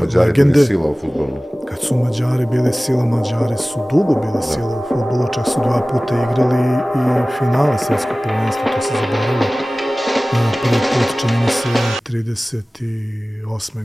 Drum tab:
RD |x-x-x-x-x---x-x-|x-x-x-x-x-xxxxx-|x-x-x-x-x---x-x-|x-x-x-x-x-xxxx--|
HH |----------o-----|----------------|----------o-----|--------------o-|
SD |-oo-oo-----oo---|-o--oo------o--o|-oo-oo-----oo-oo|----oo-o--oooo-o|
BD |o-----o---------|o--o--o---------|o-----o---------|o-----o---------|

RD |x-x-x-x-x---x-x-|x-x-x-x-x-xxxxx-|x-x-x-x-x---x-x-|x-xxxxx-x-xxxxxx|
HH |----------o-----|----------------|----------o-----|----------------|
SD |-oo-oo-----oo---|-o--oo------o--o|-oo-oo-----oo---|-ooooo----o--o--|
BD |o-----o---------|o--o--o---------|o-----o---------|o-----o---------|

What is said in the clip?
Kad su Mađari legende. bili sila u futbolu. Kad su Mađari bili sila, Mađari su dugo bili da. sila u futbolu, čak su dva puta igrali i finale svetskog prvenstva, to se zaboravlja. Uh, prvi put, čini mi se, 38.